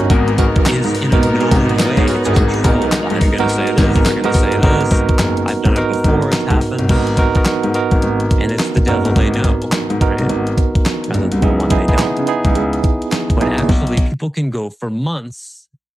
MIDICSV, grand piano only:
0, 0, Header, 1, 2, 480
1, 0, Start_track
1, 0, Key_signature, 5, "minor"
1, 0, Tempo, 566038
1, 88, Time_signature, 4, 2, 24, 8
1, 11990, End_track
2, 0, Start_track
2, 0, Title_t, "Grand piano"
2, 0, Program_c, 0, 0
2, 85, Note_on_c, 0, 32, 121
2, 362, Note_off_c, 0, 32, 0
2, 476, Note_on_c, 0, 35, 88
2, 541, Note_off_c, 0, 35, 0
2, 564, Note_on_c, 0, 44, 27
2, 625, Note_off_c, 0, 44, 0
2, 715, Note_on_c, 0, 44, 96
2, 780, Note_off_c, 0, 44, 0
2, 951, Note_on_c, 0, 32, 91
2, 1018, Note_off_c, 0, 32, 0
2, 1283, Note_on_c, 0, 32, 100
2, 1455, Note_off_c, 0, 32, 0
2, 1671, Note_on_c, 0, 44, 96
2, 1738, Note_off_c, 0, 44, 0
2, 1918, Note_on_c, 0, 31, 101
2, 1982, Note_off_c, 0, 31, 0
2, 2006, Note_on_c, 0, 32, 120
2, 2283, Note_off_c, 0, 32, 0
2, 2396, Note_on_c, 0, 35, 93
2, 2461, Note_off_c, 0, 35, 0
2, 2487, Note_on_c, 0, 44, 28
2, 2547, Note_off_c, 0, 44, 0
2, 2635, Note_on_c, 0, 44, 105
2, 2701, Note_off_c, 0, 44, 0
2, 2878, Note_on_c, 0, 32, 95
2, 2942, Note_off_c, 0, 32, 0
2, 3205, Note_on_c, 0, 32, 109
2, 3377, Note_off_c, 0, 32, 0
2, 3597, Note_on_c, 0, 44, 95
2, 3661, Note_off_c, 0, 44, 0
2, 3840, Note_on_c, 0, 31, 92
2, 3903, Note_off_c, 0, 31, 0
2, 3926, Note_on_c, 0, 32, 103
2, 4097, Note_off_c, 0, 32, 0
2, 4166, Note_on_c, 0, 32, 95
2, 4272, Note_off_c, 0, 32, 0
2, 4409, Note_on_c, 0, 30, 93
2, 4579, Note_off_c, 0, 30, 0
2, 4793, Note_on_c, 0, 32, 89
2, 4859, Note_off_c, 0, 32, 0
2, 5039, Note_on_c, 0, 32, 26
2, 5075, Note_off_c, 0, 32, 0
2, 5125, Note_on_c, 0, 32, 89
2, 5232, Note_off_c, 0, 32, 0
2, 5516, Note_on_c, 0, 44, 85
2, 5581, Note_off_c, 0, 44, 0
2, 5753, Note_on_c, 0, 31, 91
2, 5819, Note_off_c, 0, 31, 0
2, 5844, Note_on_c, 0, 32, 110
2, 6122, Note_off_c, 0, 32, 0
2, 6325, Note_on_c, 0, 44, 27
2, 6386, Note_off_c, 0, 44, 0
2, 6476, Note_on_c, 0, 44, 92
2, 6541, Note_off_c, 0, 44, 0
2, 6712, Note_on_c, 0, 32, 82
2, 6779, Note_off_c, 0, 32, 0
2, 6809, Note_on_c, 0, 32, 91
2, 6979, Note_off_c, 0, 32, 0
2, 7528, Note_on_c, 0, 30, 89
2, 7634, Note_off_c, 0, 30, 0
2, 7678, Note_on_c, 0, 31, 90
2, 7742, Note_off_c, 0, 31, 0
2, 7767, Note_on_c, 0, 32, 98
2, 8043, Note_off_c, 0, 32, 0
2, 8250, Note_on_c, 0, 44, 26
2, 8309, Note_off_c, 0, 44, 0
2, 8395, Note_on_c, 0, 44, 92
2, 8461, Note_off_c, 0, 44, 0
2, 8639, Note_on_c, 0, 32, 80
2, 8703, Note_off_c, 0, 32, 0
2, 8726, Note_on_c, 0, 32, 93
2, 8897, Note_off_c, 0, 32, 0
2, 9447, Note_on_c, 0, 30, 90
2, 9553, Note_off_c, 0, 30, 0
2, 9598, Note_on_c, 0, 36, 85
2, 9662, Note_off_c, 0, 36, 0
2, 9688, Note_on_c, 0, 37, 102
2, 9964, Note_off_c, 0, 37, 0
2, 10168, Note_on_c, 0, 49, 26
2, 10228, Note_off_c, 0, 49, 0
2, 10320, Note_on_c, 0, 49, 91
2, 10384, Note_off_c, 0, 49, 0
2, 10554, Note_on_c, 0, 37, 89
2, 10620, Note_off_c, 0, 37, 0
2, 10647, Note_on_c, 0, 37, 90
2, 10818, Note_off_c, 0, 37, 0
2, 11368, Note_on_c, 0, 35, 80
2, 11474, Note_off_c, 0, 35, 0
2, 11516, Note_on_c, 0, 34, 84
2, 11581, Note_off_c, 0, 34, 0
2, 11609, Note_on_c, 0, 35, 101
2, 11885, Note_off_c, 0, 35, 0
2, 11990, End_track
0, 0, End_of_file